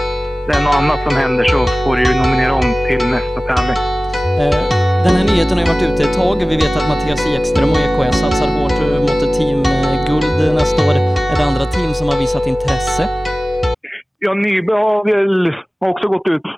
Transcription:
0.00 0.49 F#1 loud
0.00 0.53 F#4 medium
0.00 0.72 A4 medium
0.00 1.10 B4 medium
0.53 1.21 F#1 loud
0.53 1.67 F#4 medium
0.72 1.48 A4 medium
1.10 2.61 B4 medium
1.19 1.46 E1 loud
1.48 1.66 A1 loud
1.48 2.24 A4 medium
1.67 2.03 F#1 loud
1.67 2.05 F#4 medium
2.05 2.23 F#1 loud
2.05 3.56 F#4 medium
2.24 2.54 F#1 loud
2.24 2.99 A4 medium
2.52 2.61 A1 loud
2.62 3.53 F#1 loud
2.62 4.13 B4 medium
3.00 3.75 A4 medium
3.57 4.25 F#1 loud
3.57 4.70 F#4 medium
3.76 4.51 A4 medium
4.14 5.65 B4 medium
4.23 4.39 F#2 loud
4.37 4.51 F#1 loud
4.52 4.70 F#1 loud
4.52 5.27 A4 medium
4.71 5.07 F#2 loud
4.71 5.08 F#4 medium
5.06 5.27 F#1 loud
5.06 7.50 E3 medium
5.06 7.51 A3 medium
5.06 7.52 C#4 medium
5.06 6.60 F#4 medium
5.11 7.52 F#4 medium
5.28 5.64 A1 loud
5.28 6.03 A4 medium
5.66 6.57 F#1 loud
5.66 7.17 B4 medium
6.03 6.79 A4 medium
6.60 7.28 F#1 loud
6.60 7.74 F#4 loud
6.80 7.55 A4 medium
7.18 8.69 B4 medium
7.27 7.54 E1 loud
7.54 7.74 A1 loud
7.54 8.09 E3 medium
7.54 8.11 A3 soft
7.54 8.12 C#4 soft
7.54 8.31 A4 medium
7.54 8.13 A4 medium
7.74 8.11 F#1 loud
7.74 8.12 F#4 medium
8.10 8.31 F#1 loud
8.10 11.11 E3 medium
8.10 11.12 A3 medium
8.10 11.13 C#4 medium
8.10 9.64 F#4 medium
8.15 11.13 F#4 medium
8.31 8.61 F#1 loud
8.31 9.07 A4 medium
8.60 8.69 A1 loud
8.69 9.60 F#1 loud
8.69 10.21 B4 medium
9.07 9.83 A4 medium
9.64 10.32 F#1 loud
9.64 10.78 F#4 medium
9.83 10.59 A4 medium
10.21 11.73 B4 medium
10.31 10.46 F#2 loud
10.45 10.59 F#1 loud
10.59 10.77 F#1 loud
10.59 11.35 A4 medium
10.78 11.15 F#2 loud
10.78 11.16 F#4 medium
11.16 11.34 F#1 loud
11.16 12.68 F#4 medium
11.35 11.72 A1 loud
11.35 12.11 A4 medium
11.73 12.64 F#1 loud
11.73 13.25 B4 medium
12.11 12.87 A4 medium
12.68 13.36 F#1 loud
12.68 13.75 F#4 medium
12.87 13.63 A4 medium
13.25 13.75 B4 medium
13.34 13.62 E1 loud
13.63 13.75 A1 loud
13.63 13.75 A4 medium

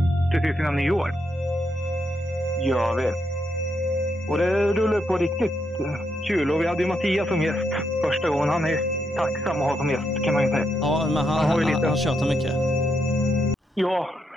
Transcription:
0.00 0.11 F5 medium
0.08 13.54 F2 medium
0.08 13.54 C3 medium
0.08 13.54 G#3 medium
0.08 13.54 C5 medium
0.42 13.54 G4 medium
1.89 13.54 F5 medium

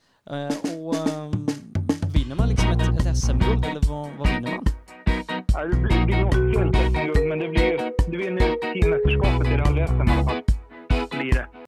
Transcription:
0.50 snare medium
0.64 snare medium
0.92 snare medium
1.06 snare medium
1.33 mid tom medium
1.48 snare medium
1.75 floor tom medium
1.89 snare loud
2.02 floor tom medium
2.16 kick loud
2.16 crash medium
2.39 2.56 B1 loud
2.39 closed hi-hat medium
2.57 2.95 A#1 medium
2.57 2.69 F#3 medium
2.57 2.69 B3 medium
2.57 2.70 D#4 medium
2.57 2.70 A#4 medium
2.57 kick medium
2.57 closed hi-hat medium
2.79 2.88 F#3 soft
2.79 2.88 B3 medium
2.79 2.88 D#4 medium
2.79 2.88 A#4 medium
2.79 closed hi-hat soft
2.99 3.19 B1 medium
2.99 kick loud
2.99 cross-stick loud
2.99 closed hi-hat medium
3.22 3.40 A#1 medium
3.22 closed hi-hat medium
3.40 3.61 B1 medium
3.40 3.52 F#3 medium
3.40 3.52 B3 medium
3.40 3.53 D#4 medium
3.40 3.53 A#4 loud
3.40 kick loud
3.40 closed hi-hat medium
3.63 3.72 F#3 medium
3.63 3.72 B3 medium
3.63 3.71 D#4 medium
3.63 3.71 A#4 medium
3.63 closed hi-hat medium
3.82 kick medium
3.82 closed hi-hat medium
4.04 closed hi-hat soft
4.24 4.36 F#3 medium
4.24 4.36 B3 medium
4.24 4.36 D#4 medium
4.24 4.37 A#4 medium
4.24 kick medium
4.24 closed hi-hat medium
4.46 4.55 F#3 medium
4.46 4.55 B3 medium
4.46 4.54 D#4 medium
4.46 4.54 A#4 medium
4.46 closed hi-hat medium
4.66 kick loud
4.66 cross-stick loud
4.66 closed hi-hat medium
4.88 closed hi-hat soft
5.06 5.18 F#3 medium
5.06 5.19 B3 medium
5.06 5.19 D#4 medium
5.06 5.19 A#4 medium
5.06 kick medium
5.06 open hi-hat medium
5.29 5.38 F#3 soft
5.29 5.38 B3 medium
5.29 5.37 D#4 medium
5.29 5.37 A#4 medium
5.29 closed hi-hat soft
5.49 kick loud
5.49 closed hi-hat medium
5.72 5.89 B1 medium
5.72 cross-stick medium
5.90 6.28 A#1 medium
5.90 6.02 A#3 medium
5.90 6.02 D#4 medium
5.90 6.02 F#4 medium
5.90 6.03 A#4 medium
5.90 kick medium
5.90 closed hi-hat medium
6.11 6.21 A#3 soft
6.11 6.21 D#4 medium
6.11 6.21 F#4 medium
6.11 6.20 A#4 medium
6.11 closed hi-hat soft
6.32 6.52 B1 medium
6.32 7.19 F#4 medium
6.32 kick loud
6.32 cross-stick loud
6.32 closed hi-hat medium
6.54 6.72 A#1 medium
6.54 closed hi-hat medium
6.73 6.93 B1 medium
6.73 6.85 A#3 medium
6.73 6.85 D#4 medium
6.73 6.86 F#4 medium
6.73 6.86 A#4 loud
6.73 kick loud
6.73 open hi-hat medium
6.94 7.04 A#3 medium
6.94 7.04 D#4 medium
6.94 7.04 F#4 medium
6.94 7.03 A#4 medium
6.94 closed hi-hat medium
7.14 7.54 A#4 loud
7.14 kick loud
7.14 closed hi-hat medium
7.55 7.68 A#3 medium
7.55 7.68 D#4 medium
7.55 7.69 F#4 medium
7.55 7.69 A#4 medium
7.55 8.43 B4 medium
7.55 kick medium
7.55 closed hi-hat medium
7.78 7.88 A#3 soft
7.78 7.87 D#4 soft
7.78 7.87 F#4 medium
7.78 7.87 A#4 medium
7.78 closed hi-hat medium
7.99 kick loud
7.99 cross-stick loud
7.99 closed hi-hat medium
8.22 cross-stick medium
8.40 8.52 A#3 medium
8.40 8.52 D#4 medium
8.40 8.52 F#4 medium
8.40 8.83 A#4 medium
8.40 8.53 A#4 loud
8.40 kick medium
8.40 closed hi-hat medium
8.62 8.71 A#3 medium
8.62 8.71 D#4 medium
8.62 8.71 F#4 medium
8.62 8.70 A#4 medium
8.62 closed hi-hat soft
8.82 11.65 G#4 medium
8.82 kick loud
8.82 closed hi-hat medium
9.05 9.22 C#2 medium
9.23 9.61 B1 medium
9.23 9.35 B3 medium
9.23 9.35 E4 medium
9.23 9.36 G#4 medium
9.23 9.36 B4 medium
9.23 kick medium
9.23 open hi-hat soft
9.44 9.54 B3 soft
9.44 9.54 E4 soft
9.44 9.54 G#4 medium
9.44 9.53 B4 medium
9.44 closed hi-hat soft
9.65 9.85 C#2 medium
9.65 kick loud
9.65 cross-stick loud
9.65 closed hi-hat medium
9.87 10.05 B1 medium
9.87 closed hi-hat medium
10.07 10.27 C#2 medium
10.07 10.19 B3 medium
10.07 10.19 E4 medium
10.07 10.19 G#4 medium
10.07 10.19 B4 medium
10.07 kick medium
10.07 open hi-hat medium
10.29 10.38 B3 medium
10.29 10.38 E4 medium
10.29 10.37 G#4 medium
10.29 10.37 B4 medium
10.29 closed hi-hat medium
10.48 kick loud
10.48 closed hi-hat medium
10.90 11.02 B3 medium
10.90 11.02 E4 medium
10.90 11.02 G#4 loud
10.90 11.03 B4 loud
10.90 kick medium
10.90 open hi-hat medium
11.11 11.21 B3 soft
11.11 11.21 E4 soft
11.11 11.20 G#4 soft
11.11 11.20 B4 medium
11.11 closed hi-hat medium
11.32 kick loud
11.32 cross-stick medium
11.32 closed hi-hat medium

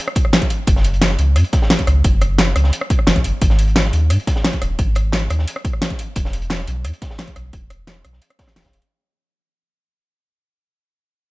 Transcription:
0.08 cross-stick medium
0.15 kick loud
0.15 closed hi-hat medium
0.25 cross-stick soft
0.33 snare loud
0.33 closed hi-hat medium
0.42 kick medium
0.42 closed hi-hat soft
0.50 closed hi-hat medium
0.67 1.18 F#1 medium
0.67 kick loud
0.67 closed hi-hat medium
0.76 snare soft
0.84 closed hi-hat medium
0.94 closed hi-hat soft
1.02 snare loud
1.02 closed hi-hat medium
1.10 snare soft
1.19 1.37 C#2 medium
1.19 closed hi-hat medium
1.36 1.44 F#2 medium
1.36 cross-stick soft
1.36 closed hi-hat medium
1.44 closed hi-hat soft
1.53 kick loud
1.53 snare soft
1.53 closed hi-hat medium
1.62 snare medium
1.70 snare loud
1.70 closed hi-hat medium
1.79 kick medium
1.79 closed hi-hat soft
1.87 2.03 C#2 medium
1.87 cross-stick medium
1.87 closed hi-hat medium
2.04 2.55 F#1 loud
2.04 kick loud
2.04 closed hi-hat medium
2.21 cross-stick soft
2.21 closed hi-hat medium
2.38 snare loud
2.38 closed hi-hat medium
2.56 2.71 C#2 medium
2.56 cross-stick medium
2.56 closed hi-hat medium
2.64 snare medium
2.73 closed hi-hat medium
2.81 cross-stick medium
2.90 kick loud
2.90 closed hi-hat medium
2.99 cross-stick soft
3.07 3.15 F#1 medium
3.07 snare loud
3.07 closed hi-hat medium
3.16 3.24 A#1 medium
3.16 kick medium
3.16 closed hi-hat soft
3.24 3.32 F#1 medium
3.24 closed hi-hat medium
3.42 3.92 G#1 loud
3.42 kick loud
3.42 closed hi-hat medium
3.50 snare soft
3.59 closed hi-hat medium
3.68 closed hi-hat soft
3.76 snare loud
3.76 closed hi-hat medium
3.85 snare soft
3.93 4.12 D#2 medium
3.93 closed hi-hat medium
4.10 4.18 G#2 medium
4.10 cross-stick soft
4.10 closed hi-hat medium
4.20 closed hi-hat soft
4.27 kick loud
4.27 snare soft
4.27 closed hi-hat medium
4.36 snare soft
4.44 snare loud
4.44 closed hi-hat medium
4.53 kick medium
4.53 closed hi-hat soft
4.62 4.77 D#1 medium
4.62 cross-stick soft
4.62 closed hi-hat medium
4.79 5.29 G#1 loud
4.79 kick loud
4.79 closed hi-hat medium
4.95 cross-stick soft
4.95 closed hi-hat medium
5.12 snare loud
5.12 closed hi-hat medium
5.30 5.46 D#2 medium
5.30 cross-stick medium
5.30 closed hi-hat medium
5.39 snare soft
5.48 closed hi-hat medium
5.48 closed hi-hat loud
5.56 cross-stick medium
5.65 kick loud
5.65 closed hi-hat medium
5.73 cross-stick soft
5.82 snare loud
5.82 closed hi-hat medium
5.90 kick medium
5.90 closed hi-hat soft
5.99 closed hi-hat medium
6.16 6.66 E1 loud
6.16 kick loud
6.16 closed hi-hat medium
6.16 closed hi-hat loud
6.25 snare medium
6.33 closed hi-hat medium
6.42 closed hi-hat soft
6.50 snare loud
6.50 closed hi-hat loud
6.50 closed hi-hat medium
6.59 snare soft
6.67 6.86 B1 medium
6.67 closed hi-hat medium
6.84 6.92 E2 medium
6.84 cross-stick soft
6.84 closed hi-hat medium
6.84 closed hi-hat loud
6.93 closed hi-hat soft
7.02 kick loud
7.02 snare soft
7.02 closed hi-hat medium
7.10 snare medium
7.18 snare loud
7.18 closed hi-hat medium
7.27 kick medium
7.27 closed hi-hat soft
7.36 7.51 B1 medium
7.36 cross-stick soft
7.36 closed hi-hat medium
7.53 8.03 E1 loud
7.53 kick loud
7.53 closed hi-hat medium
7.70 cross-stick soft
7.70 closed hi-hat medium
7.87 snare loud
7.87 closed hi-hat medium
7.87 closed hi-hat loud
8.04 8.20 B1 medium
8.04 cross-stick medium
8.04 closed hi-hat medium
8.13 snare soft
8.22 closed hi-hat medium
8.22 closed hi-hat loud
8.30 cross-stick medium
8.30 closed hi-hat soft
8.39 kick loud
8.39 snare loud
8.39 closed hi-hat medium
8.48 cross-stick soft
8.48 snare soft
8.56 8.64 E1 medium
8.56 snare loud
8.56 snare medium
8.56 closed hi-hat medium
8.60 snare medium
8.60 closed hi-hat medium
8.64 8.72 G#1 medium
8.64 kick medium
8.64 snare loud
8.64 closed hi-hat medium
8.64 closed hi-hat soft
8.73 8.81 E1 medium
8.73 closed hi-hat medium
8.82 closed hi-hat soft

